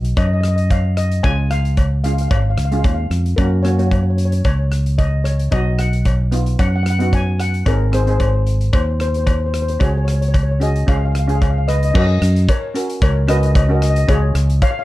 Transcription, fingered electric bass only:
0, 0, Header, 1, 2, 480
1, 0, Start_track
1, 0, Key_signature, 6, "major"
1, 0, Tempo, 535236
1, 1111, Time_signature, 4, 2, 24, 8
1, 13309, End_track
2, 0, Start_track
2, 0, Title_t, "Fingered electric bass"
2, 0, Program_c, 0, 33
2, 0, Note_on_c, 0, 35, 91
2, 117, Note_off_c, 0, 35, 0
2, 153, Note_on_c, 0, 42, 79
2, 1076, Note_off_c, 0, 42, 0
2, 1112, Note_on_c, 0, 37, 90
2, 2035, Note_off_c, 0, 37, 0
2, 2070, Note_on_c, 0, 32, 74
2, 2294, Note_off_c, 0, 32, 0
2, 2305, Note_on_c, 0, 37, 64
2, 2524, Note_off_c, 0, 37, 0
2, 2550, Note_on_c, 0, 39, 65
2, 2766, Note_off_c, 0, 39, 0
2, 2784, Note_on_c, 0, 41, 67
2, 3003, Note_off_c, 0, 41, 0
2, 3031, Note_on_c, 0, 42, 90
2, 3955, Note_off_c, 0, 42, 0
2, 3990, Note_on_c, 0, 37, 81
2, 4914, Note_off_c, 0, 37, 0
2, 4951, Note_on_c, 0, 35, 91
2, 5876, Note_off_c, 0, 35, 0
2, 5913, Note_on_c, 0, 42, 73
2, 6837, Note_off_c, 0, 42, 0
2, 6871, Note_on_c, 0, 32, 89
2, 7797, Note_off_c, 0, 32, 0
2, 7834, Note_on_c, 0, 39, 80
2, 8759, Note_off_c, 0, 39, 0
2, 8794, Note_on_c, 0, 37, 87
2, 9719, Note_off_c, 0, 37, 0
2, 9755, Note_on_c, 0, 37, 81
2, 10679, Note_off_c, 0, 37, 0
2, 10717, Note_on_c, 0, 42, 87
2, 10939, Note_off_c, 0, 42, 0
2, 10955, Note_on_c, 0, 42, 87
2, 11178, Note_off_c, 0, 42, 0
2, 11674, Note_on_c, 0, 37, 93
2, 12596, Note_off_c, 0, 37, 0
2, 12633, Note_on_c, 0, 37, 91
2, 12854, Note_off_c, 0, 37, 0
2, 12866, Note_on_c, 0, 37, 89
2, 13091, Note_off_c, 0, 37, 0
2, 13309, End_track
0, 0, End_of_file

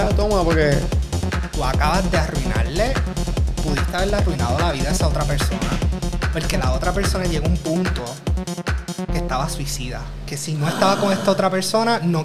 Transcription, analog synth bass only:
0, 0, Header, 1, 2, 480
1, 0, Start_track
1, 0, Tempo, 408163
1, 1084, Time_signature, 4, 2, 24, 8
1, 14235, End_track
2, 0, Start_track
2, 0, Title_t, "Analog synth bass"
2, 0, Program_c, 0, 38
2, 4, Note_on_c, 0, 29, 86
2, 86, Note_off_c, 0, 29, 0
2, 244, Note_on_c, 0, 29, 81
2, 326, Note_off_c, 0, 29, 0
2, 364, Note_on_c, 0, 29, 101
2, 446, Note_off_c, 0, 29, 0
2, 484, Note_on_c, 0, 29, 80
2, 566, Note_off_c, 0, 29, 0
2, 844, Note_on_c, 0, 29, 102
2, 926, Note_off_c, 0, 29, 0
2, 964, Note_on_c, 0, 29, 83
2, 1046, Note_off_c, 0, 29, 0
2, 1324, Note_on_c, 0, 41, 94
2, 1406, Note_off_c, 0, 41, 0
2, 1444, Note_on_c, 0, 41, 81
2, 1526, Note_off_c, 0, 41, 0
2, 1804, Note_on_c, 0, 30, 91
2, 1886, Note_off_c, 0, 30, 0
2, 1924, Note_on_c, 0, 30, 86
2, 2006, Note_off_c, 0, 30, 0
2, 2164, Note_on_c, 0, 30, 77
2, 2246, Note_off_c, 0, 30, 0
2, 2284, Note_on_c, 0, 30, 101
2, 2366, Note_off_c, 0, 30, 0
2, 2404, Note_on_c, 0, 30, 83
2, 2486, Note_off_c, 0, 30, 0
2, 2764, Note_on_c, 0, 29, 100
2, 2846, Note_off_c, 0, 29, 0
2, 2884, Note_on_c, 0, 29, 83
2, 2966, Note_off_c, 0, 29, 0
2, 3244, Note_on_c, 0, 29, 101
2, 3326, Note_off_c, 0, 29, 0
2, 3364, Note_on_c, 0, 29, 86
2, 3446, Note_off_c, 0, 29, 0
2, 3724, Note_on_c, 0, 29, 96
2, 3806, Note_off_c, 0, 29, 0
2, 3844, Note_on_c, 0, 29, 84
2, 3926, Note_off_c, 0, 29, 0
2, 4084, Note_on_c, 0, 29, 79
2, 4166, Note_off_c, 0, 29, 0
2, 4204, Note_on_c, 0, 29, 101
2, 4286, Note_off_c, 0, 29, 0
2, 4324, Note_on_c, 0, 29, 84
2, 4406, Note_off_c, 0, 29, 0
2, 4684, Note_on_c, 0, 29, 99
2, 4766, Note_off_c, 0, 29, 0
2, 4804, Note_on_c, 0, 29, 83
2, 4886, Note_off_c, 0, 29, 0
2, 5164, Note_on_c, 0, 41, 96
2, 5246, Note_off_c, 0, 41, 0
2, 5284, Note_on_c, 0, 41, 83
2, 5366, Note_off_c, 0, 41, 0
2, 5644, Note_on_c, 0, 30, 91
2, 5726, Note_off_c, 0, 30, 0
2, 5764, Note_on_c, 0, 30, 85
2, 5846, Note_off_c, 0, 30, 0
2, 6004, Note_on_c, 0, 29, 79
2, 6086, Note_off_c, 0, 29, 0
2, 6124, Note_on_c, 0, 29, 95
2, 6206, Note_off_c, 0, 29, 0
2, 6244, Note_on_c, 0, 29, 85
2, 6326, Note_off_c, 0, 29, 0
2, 6604, Note_on_c, 0, 27, 102
2, 6686, Note_off_c, 0, 27, 0
2, 6724, Note_on_c, 0, 27, 86
2, 6806, Note_off_c, 0, 27, 0
2, 7084, Note_on_c, 0, 29, 95
2, 7166, Note_off_c, 0, 29, 0
2, 7204, Note_on_c, 0, 29, 81
2, 7286, Note_off_c, 0, 29, 0
2, 7564, Note_on_c, 0, 29, 94
2, 7646, Note_off_c, 0, 29, 0
2, 7684, Note_on_c, 0, 29, 84
2, 7766, Note_off_c, 0, 29, 0
2, 7924, Note_on_c, 0, 29, 76
2, 8006, Note_off_c, 0, 29, 0
2, 8044, Note_on_c, 0, 29, 99
2, 8126, Note_off_c, 0, 29, 0
2, 8164, Note_on_c, 0, 29, 81
2, 8246, Note_off_c, 0, 29, 0
2, 8524, Note_on_c, 0, 29, 101
2, 8606, Note_off_c, 0, 29, 0
2, 8645, Note_on_c, 0, 29, 80
2, 8726, Note_off_c, 0, 29, 0
2, 10684, Note_on_c, 0, 29, 94
2, 12077, Note_off_c, 0, 29, 0
2, 14235, End_track
0, 0, End_of_file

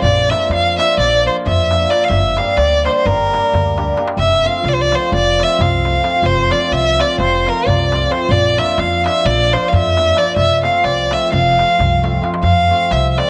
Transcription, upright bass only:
0, 0, Header, 1, 2, 480
1, 0, Start_track
1, 0, Key_signature, -1, "major"
1, 0, Tempo, 459067
1, 27, Time_signature, 9, 3, 24, 8
1, 13896, End_track
2, 0, Start_track
2, 0, Title_t, "Upright bass"
2, 0, Program_c, 0, 32
2, 22, Note_on_c, 0, 34, 92
2, 324, Note_off_c, 0, 34, 0
2, 514, Note_on_c, 0, 41, 70
2, 818, Note_off_c, 0, 41, 0
2, 1020, Note_on_c, 0, 34, 77
2, 1323, Note_off_c, 0, 34, 0
2, 1526, Note_on_c, 0, 41, 90
2, 1925, Note_off_c, 0, 41, 0
2, 2193, Note_on_c, 0, 31, 84
2, 2493, Note_off_c, 0, 31, 0
2, 2690, Note_on_c, 0, 38, 75
2, 2991, Note_off_c, 0, 38, 0
2, 3195, Note_on_c, 0, 31, 81
2, 3495, Note_off_c, 0, 31, 0
2, 3695, Note_on_c, 0, 38, 85
2, 4092, Note_off_c, 0, 38, 0
2, 4359, Note_on_c, 0, 29, 77
2, 4658, Note_off_c, 0, 29, 0
2, 4848, Note_on_c, 0, 36, 72
2, 5151, Note_off_c, 0, 36, 0
2, 5354, Note_on_c, 0, 29, 91
2, 5655, Note_off_c, 0, 29, 0
2, 5843, Note_on_c, 0, 36, 85
2, 6245, Note_off_c, 0, 36, 0
2, 6506, Note_on_c, 0, 29, 85
2, 6810, Note_off_c, 0, 29, 0
2, 7020, Note_on_c, 0, 36, 69
2, 7319, Note_off_c, 0, 36, 0
2, 7511, Note_on_c, 0, 29, 94
2, 7813, Note_off_c, 0, 29, 0
2, 8015, Note_on_c, 0, 36, 87
2, 8413, Note_off_c, 0, 36, 0
2, 8667, Note_on_c, 0, 34, 90
2, 8970, Note_off_c, 0, 34, 0
2, 9179, Note_on_c, 0, 41, 74
2, 9478, Note_off_c, 0, 41, 0
2, 9675, Note_on_c, 0, 34, 107
2, 9975, Note_off_c, 0, 34, 0
2, 10171, Note_on_c, 0, 41, 100
2, 10569, Note_off_c, 0, 41, 0
2, 10836, Note_on_c, 0, 29, 83
2, 11135, Note_off_c, 0, 29, 0
2, 11336, Note_on_c, 0, 36, 59
2, 11635, Note_off_c, 0, 36, 0
2, 11842, Note_on_c, 0, 29, 95
2, 12139, Note_off_c, 0, 29, 0
2, 12329, Note_on_c, 0, 36, 82
2, 12726, Note_off_c, 0, 36, 0
2, 12992, Note_on_c, 0, 41, 87
2, 13291, Note_off_c, 0, 41, 0
2, 13500, Note_on_c, 0, 36, 75
2, 13796, Note_off_c, 0, 36, 0
2, 13896, End_track
0, 0, End_of_file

